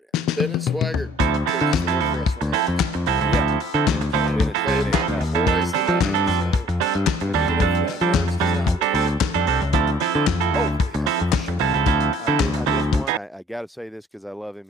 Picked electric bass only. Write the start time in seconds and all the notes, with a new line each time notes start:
1.20 D2
1.61 D3
1.74 F2
2.01 D2
2.42 D2
2.68 F2
2.95 F2
3.07 C2
3.21 C#2
3.34 D2
3.74 D3
3.88 D2
4.14 D2
4.67 C2
5.08 D2
5.21 D#2
5.35 E2
5.47 F2
5.88 F3
6.01 G2
6.28 F2
6.69 F2
6.95 G2
7.21 G2
7.34 D#2
7.48 E2
7.60 F2
8.01 F3
8.14 F2
8.41 F2
8.94 D2
9.35 F2
9.48 C2
9.62 C#2
9.74 D2
10.15 D3
10.27 F2
10.54 D2
10.95 D2
11.21 F2
11.48 F2
11.60 C2
11.75 C#2
11.87 D2
12.28 D3
12.40 D2
12.67 D2